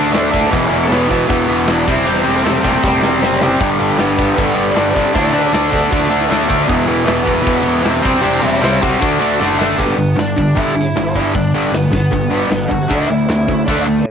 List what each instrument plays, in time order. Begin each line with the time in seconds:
Already playing: picked electric bass D2, distorted electric guitar D3 A3 D4
0.12 picked electric bass D2, distorted electric guitar D3 A3 D4, snare, crash
0.31 distorted electric guitar D3 A3 D4, kick
0.50 picked electric bass E1, distorted electric guitar E2 B2 E3, kick, crash
0.69 picked electric bass E1, distorted electric guitar E2 B2 E3
0.85 lead electric guitar A4
0.89 picked electric bass E1, distorted electric guitar E2 B2 E3, lead electric guitar B4, snare, crash
0.93 lead electric guitar B3
1.09 distorted electric guitar E2 B2 E3, kick
1.29 picked electric bass E1, distorted electric guitar E2 B2 E3, lead electric guitar B3 B4, kick, crash
1.48 picked electric bass E1, distorted electric guitar E2 B2 E3
1.67 picked electric bass E1, distorted electric guitar E2 B2 E3, lead electric guitar D4, snare, crash
1.73 lead electric guitar D5
1.87 picked electric bass E1, distorted electric guitar C3 G3 C4, lead electric guitar E4 E5, kick
2.04 picked electric bass E1, distorted electric guitar C3 G3 C4, lead electric guitar C4 C5, crash
2.24 picked electric bass E1, distorted electric guitar C3 G3 C4, lead electric guitar A3
2.29 lead electric guitar A4
2.44 picked electric bass E1, distorted electric guitar C3 G3 C4, snare, crash
2.63 distorted electric guitar C3 G3 C4, kick
2.84 picked electric bass E1, distorted electric guitar C3 G3 C4, kick, snare
3.02 picked electric bass E1, distorted electric guitar C3 G3 C4, snare
3.22 picked electric bass F#1, distorted electric guitar C3 G3 C4, snare
3.41 distorted electric guitar C3 G3 C4, snare
3.60 picked electric bass G1, distorted electric guitar G2 D3 G3, kick, crash
3.80 picked electric bass G1, distorted electric guitar G2 D3 G3
3.98 picked electric bass G1, distorted electric guitar G2 D3 G3, lead electric guitar B3 B4, snare, crash
4.17 distorted electric guitar G2 D3 G3, kick
4.35 picked electric bass G1, distorted electric guitar G2 D3 G3, lead electric guitar B3 B4, kick, crash
4.55 picked electric bass G1, distorted electric guitar G2 D3 G3
4.71 distorted electric guitar G2, lead electric guitar D5
4.75 picked electric bass G1, distorted electric guitar D3 G3, lead electric guitar D4, snare, crash
4.90 distorted electric guitar G2 D3, lead electric guitar D5
4.94 distorted electric guitar G3, lead electric guitar D4, kick
5.12 picked electric bass D2, distorted electric guitar D3 A3 D4, lead electric guitar E5, crash
5.16 lead electric guitar E4, kick
5.31 picked electric bass D2, distorted electric guitar D3 A3 D4, lead electric guitar D5
5.36 lead electric guitar D4
5.53 picked electric bass D2, distorted electric guitar D3 A3 D4, snare, crash
5.71 distorted electric guitar D3 A3 D4, kick
5.91 picked electric bass D2, distorted electric guitar D3 A3 D4, kick, crash
6.10 picked electric bass D2, distorted electric guitar D3 A3 D4
6.30 picked electric bass D2, distorted electric guitar D3 A3 D4, snare, crash
6.49 distorted electric guitar D3 A3 D4, kick
6.67 picked electric bass E1, distorted electric guitar E2 B2 E3, kick, crash
6.87 picked electric bass E1, distorted electric guitar E2 B2 E3
7.05 picked electric bass E1, distorted electric guitar E2 B2 E3, lead electric guitar B3 B4, snare, crash
7.24 distorted electric guitar E2 B2 E3, kick
7.42 distorted electric guitar E2 B2 E3, lead electric guitar B3 B4
7.46 picked electric bass E1, kick, crash
7.63 distorted electric guitar E2 B2 E3
7.67 picked electric bass E1
7.83 picked electric bass E1, distorted electric guitar E2 B2 E3, lead electric guitar C4 C5, snare, crash
8.01 picked electric bass E1, distorted electric guitar C3 G3 C4, kick, crash
8.22 picked electric bass E1, distorted electric guitar C3 G3 C4, lead electric guitar D4 D5, crash
8.41 picked electric bass E1, distorted electric guitar C3 G3 C4, lead electric guitar E4 E5
8.61 picked electric bass C2, distorted electric guitar C3 G3 C4, snare, crash
8.81 distorted electric guitar C3 G3 C4, lead electric guitar F#4 F#5, kick
9.00 picked electric bass D2, distorted electric guitar D3 A3 D4, kick, crash
9.19 picked electric bass D2, distorted electric guitar D3 A3 D4
9.39 picked electric bass F#1, distorted electric guitar D3 A3 D4, lead electric guitar A3 A4, snare
9.58 distorted electric guitar D3 A3 D4, snare
9.77 picked electric bass G1, distorted electric guitar G2 D3 G3, lead electric guitar B3 B4, kick, open hi-hat
9.96 picked electric bass G1, distorted electric guitar G2 D3, open hi-hat
10.16 picked electric bass G1, distorted electric guitar G2 D3, lead electric guitar D5, snare, open hi-hat
10.20 lead electric guitar D4
10.37 picked electric bass G1, distorted electric guitar G2 D3, kick, open hi-hat
10.55 picked electric bass G1, distorted electric guitar G2 D3 G3, lead electric guitar E4 E5, kick, open hi-hat
10.75 distorted electric guitar G2 D3, open hi-hat
10.95 picked electric bass G1, distorted electric guitar G2 D3, snare, open hi-hat
11.15 picked electric bass G1, distorted electric guitar G2 D3 G3, kick, open hi-hat
11.34 picked electric bass G1, distorted electric guitar G2 D3, lead electric guitar D4 D5, kick, open hi-hat
11.52 picked electric bass G1, distorted electric guitar G2 D3 G3, open hi-hat
11.72 picked electric bass G1, distorted electric guitar G2 D3, lead electric guitar B3 B4, snare, open hi-hat
11.91 picked electric bass G1, distorted electric guitar G2 D3, lead electric guitar B4, kick, open hi-hat
11.95 lead electric guitar B3
12.11 picked electric bass G1, distorted electric guitar G2 D3, kick, open hi-hat
12.30 distorted electric guitar G2 D3 G3, open hi-hat
12.49 picked electric bass G1, distorted electric guitar G2 D3, snare, open hi-hat
12.68 picked electric bass G1, distorted electric guitar G2 D3, lead electric guitar F#4 F#5, kick, open hi-hat
12.89 picked electric bass D2, distorted electric guitar D3 A3 D4, kick, open hi-hat
13.00 lead electric guitar D5
13.08 picked electric bass D2, distorted electric guitar D3 A3, lead electric guitar E4 E5, open hi-hat
13.29 picked electric bass D2, distorted electric guitar D3 A3, snare, open hi-hat
13.48 picked electric bass D2, distorted electric guitar D3 A3, kick, open hi-hat
13.66 picked electric bass D2, distorted electric guitar D3 A3 D4, lead electric guitar D4 D5, kick, open hi-hat
13.86 distorted electric guitar D3 A3, lead electric guitar A3 A4, open hi-hat